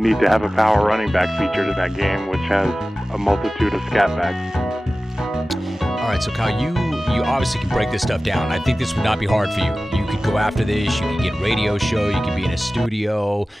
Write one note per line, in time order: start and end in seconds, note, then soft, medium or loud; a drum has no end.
0.00 0.18 B1 medium
0.00 0.40 G#4 medium
0.11 0.34 D#4 medium
0.11 0.34 F#4 medium
0.11 0.34 B4 medium
0.11 bombo rim medium
0.11 high conga medium
0.11 short guiro medium
0.27 0.40 D#2 medium
0.27 high conga medium
0.27 short guiro medium
0.43 0.69 F#2 medium
0.43 bombo rim medium
0.43 long guiro medium
0.75 0.87 F#2 medium
0.75 0.97 D#4 medium
0.75 0.97 F#4 medium
0.75 0.98 B4 medium
0.75 bombo low medium
0.75 bombo rim medium
0.75 high conga medium
0.75 short guiro medium
0.91 1.07 B4 medium
0.91 short guiro medium
1.06 1.45 E2 loud
1.06 1.22 C#5 medium
1.06 bombo low medium
1.06 high timbale medium
1.06 long guiro medium
1.23 1.52 E5 loud
1.38 1.61 E4 medium
1.38 1.61 G#4 medium
1.38 1.61 B4 medium
1.38 bombo rim medium
1.38 high conga medium
1.38 high timbale medium
1.38 short guiro medium
1.54 1.67 G#2 medium
1.54 1.83 E5 loud
1.54 high timbale medium
1.54 short guiro medium
1.70 1.95 B1 medium
1.70 high timbale medium
1.70 long guiro medium
2.01 2.14 B1 medium
2.01 2.24 E4 medium
2.01 2.24 G#4 medium
2.01 2.24 B4 medium
2.01 2.31 C#5 medium
2.01 bombo low medium
2.01 bombo rim medium
2.01 high conga medium
2.01 high timbale medium
2.01 short guiro medium
2.17 high timbale medium
2.17 short guiro medium
2.33 2.71 E2 medium
2.33 2.93 B4 medium
2.33 bombo low medium
2.33 high timbale medium
2.33 long guiro medium
2.65 2.87 E4 medium
2.65 2.87 G#4 medium
2.65 2.87 B4 medium
2.65 bombo rim medium
2.65 high conga medium
2.65 high timbale medium
2.65 short guiro medium
2.80 2.93 G#2 medium
2.80 high timbale medium
2.80 short guiro medium
2.96 3.21 B1 medium
2.96 bombo rim medium
2.96 high timbale medium
2.96 long guiro medium
3.28 3.41 B1 medium
3.28 3.50 E4 medium
3.28 3.50 G#4 medium
3.28 3.51 B4 medium
3.28 bombo low medium
3.28 bombo rim medium
3.28 high conga medium
3.28 high timbale medium
3.28 short guiro medium
3.44 3.61 G#4 medium
3.44 high timbale medium
3.44 short guiro medium
3.59 3.98 B1 loud
3.59 3.93 B4 loud
3.59 bombo low medium
3.59 high timbale medium
3.59 long guiro medium
3.91 4.14 D#4 medium
3.91 4.14 F#4 medium
3.91 4.23 G#4 medium
3.91 4.14 B4 medium
3.91 bombo rim medium
3.91 high conga medium
3.91 high timbale medium
3.91 short guiro medium
4.07 4.20 D#2 loud
4.07 high timbale medium
4.07 short guiro medium
4.23 4.48 F#2 medium
4.23 5.77 F#4 medium
4.23 bombo rim medium
4.23 high timbale medium
4.23 long guiro medium
4.54 4.67 F#2 medium
4.54 4.77 D#4 medium
4.54 4.77 F#4 medium
4.54 4.77 B4 medium
4.54 bombo low medium
4.54 bombo rim medium
4.54 high conga medium
4.54 high timbale medium
4.54 low timbale medium
4.54 short guiro medium
4.70 high timbale medium
4.70 short guiro medium
4.86 5.24 B1 medium
4.86 bombo low medium
4.86 high timbale medium
4.86 long guiro medium
5.18 5.40 D#4 medium
5.18 5.40 F#4 medium
5.18 5.41 B4 medium
5.18 bombo rim medium
5.18 high conga medium
5.18 high timbale medium
5.18 short guiro medium
5.34 5.46 D#2 medium
5.34 high timbale medium
5.34 short guiro medium
5.50 5.75 F#2 medium
5.50 bombo rim medium
5.50 high timbale medium
5.50 long guiro medium
5.67 high timbale medium
5.80 5.94 F#2 medium
5.80 6.03 D#4 medium
5.80 6.03 F#4 medium
5.80 6.03 B4 medium
5.80 5.96 C#5 medium
5.80 bombo low medium
5.80 bombo rim medium
5.80 high conga medium
5.80 low timbale medium
5.80 short guiro medium
5.97 6.13 B4 medium
5.97 low timbale medium
5.97 short guiro medium
6.13 6.64 B1 medium
6.13 6.28 D#5 loud
6.13 bombo low medium
6.13 cowbell loud
6.13 long guiro medium
6.29 6.58 C#5 loud
6.44 6.67 D#4 medium
6.44 6.67 F#4 medium
6.44 6.67 B4 medium
6.44 bombo rim medium
6.44 cowbell medium
6.44 high conga medium
6.44 short guiro medium
6.60 high conga medium
6.60 short guiro medium
6.76 7.01 D#2 medium
6.76 6.91 B4 medium
6.76 bombo rim medium
6.76 cowbell medium
6.76 low conga medium
6.76 long guiro medium
6.92 7.22 D#5 medium
7.07 7.33 D#2 medium
7.07 7.30 D#4 medium
7.07 7.30 F#4 medium
7.07 7.30 B4 medium
7.07 bombo low medium
7.07 bombo rim medium
7.07 cowbell medium
7.07 high conga medium
7.07 short guiro medium
7.24 7.29 C#5 medium
7.24 short guiro medium
7.39 7.90 B1 medium
7.39 7.54 B4 medium
7.39 bombo low medium
7.39 cowbell loud
7.39 low conga medium
7.39 long guiro medium
7.55 7.60 B4 medium
7.71 7.93 D#4 medium
7.71 7.93 F#4 medium
7.71 8.01 F#4 medium
7.71 7.93 B4 medium
7.71 bombo rim medium
7.71 cowbell medium
7.71 high conga medium
7.71 short guiro medium
7.87 short guiro medium
8.02 8.28 D#2 medium
8.02 bombo rim medium
8.02 cowbell medium
8.02 low conga medium
8.02 long guiro medium
8.34 8.60 D#2 medium
8.34 8.56 D#4 medium
8.34 8.57 F#4 medium
8.34 8.57 B4 medium
8.34 8.49 C#5 medium
8.34 bombo low medium
8.34 bombo rim medium
8.34 cowbell medium
8.34 high conga medium
8.34 low timbale medium
8.34 short guiro medium
8.50 8.65 B4 medium
8.50 short guiro medium
8.66 9.16 E2 medium
8.66 8.71 E5 loud
8.66 bombo low medium
8.66 cowbell loud
8.66 long guiro medium
8.82 9.11 C#5 loud
8.98 9.20 E4 medium
8.98 9.20 G#4 medium
8.98 9.20 B4 medium
8.98 bombo rim medium
8.98 cowbell medium
8.98 high conga medium
8.98 short guiro medium
9.14 short guiro medium
9.29 9.54 G#2 medium
9.29 9.34 B4 medium
9.29 cowbell medium
9.29 low conga medium
9.29 long guiro medium
9.45 9.76 E5 medium
9.60 9.86 G#2 medium
9.60 9.83 E4 medium
9.60 9.83 G#4 medium
9.60 9.83 B4 medium
9.60 bombo low medium
9.60 bombo rim medium
9.60 cowbell medium
9.60 high conga medium
9.60 low conga medium
9.60 short guiro medium
9.77 9.92 C#5 medium
9.77 short guiro medium
9.92 10.43 A1 medium
9.92 10.07 B4 medium
9.92 bombo low medium
9.92 cowbell loud
9.92 high timbale medium
9.92 long guiro medium
10.08 10.13 B4 medium
10.08 high timbale loud
10.23 10.46 E4 medium
10.23 10.46 A4 medium
10.23 10.54 A4 medium
10.23 10.46 C#5 medium
10.23 bombo rim medium
10.23 cowbell medium
10.23 high conga medium
10.23 low timbale medium
10.23 short guiro medium
10.39 low timbale medium
10.39 short guiro medium
10.55 10.81 C#2 medium
10.55 cowbell medium
10.55 low conga medium
10.55 low timbale medium
10.55 long guiro medium
10.71 low timbale medium
10.86 11.13 C#2 medium
10.86 11.09 E4 medium
10.86 11.09 A4 medium
10.86 11.09 C#5 medium
10.86 10.92 C#5 medium
10.86 bombo low medium
10.86 bombo rim medium
10.86 cowbell medium
10.86 high conga medium
10.86 low timbale medium
10.86 short guiro medium
11.03 11.19 B4 medium
11.03 low timbale loud
11.03 short guiro medium
11.19 11.70 B1 medium
11.19 11.33 D#5 loud
11.19 bombo low medium
11.19 cowbell loud
11.19 low conga medium
11.19 long guiro medium
11.33 11.64 C#5 loud
11.49 11.72 D#4 medium
11.49 11.73 F#4 medium
11.49 11.73 B4 medium
11.49 bombo rim medium
11.49 cowbell medium
11.49 high conga medium
11.49 short guiro medium
11.67 short guiro medium
11.81 12.08 D#2 medium
11.81 11.96 B4 medium
11.81 cowbell medium
11.81 low conga medium
11.81 long guiro medium
11.96 12.28 D#5 loud
12.13 12.39 D#2 medium
12.13 12.36 D#4 medium
12.13 12.36 F#4 medium
12.13 12.36 B4 medium
12.13 bombo low medium
12.13 bombo rim medium
12.13 cowbell medium
12.13 high conga medium
12.13 short guiro medium
12.28 12.33 C#5 medium
12.28 short guiro medium
12.43 12.86 B1 medium
12.43 12.48 B4 medium
12.43 bombo low medium
12.43 cowbell loud
12.43 low conga medium
12.43 long guiro medium
12.61 12.76 B4 medium
12.77 12.86 D#4 medium
12.77 12.86 F#4 medium
12.77 12.86 B4 medium
12.77 bombo rim medium
12.77 cowbell medium
12.77 high conga medium
12.77 short guiro medium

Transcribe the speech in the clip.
need to have a power running back featured in that game, which has a multitude of scat backs. All right, so Kyle, you you obviously can break this stuff down. I think this would not be hard for you. You could go after this. You could get a radio show. You could be in a studio.